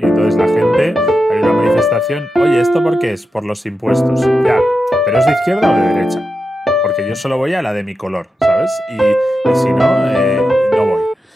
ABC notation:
X:1
M:4/4
L:1/16
Q:"Swing 16ths" 1/4=86
K:Flyd
V:1 name="Upright piano"
z2 A B c d A2 B c d3 F3- | F z6 z G A B2 d e f2 | g6 d4 z6 | e3 c3 B2 e2 d B c A3 |]
V:2 name="Upright piano"
[F,A,D]6 z2 [F,A,D]2 z6 | z6 [C,B,E]2 z8 | [F,A,D]2 z12 z2 | z6 [C,B,E]6 z4 |]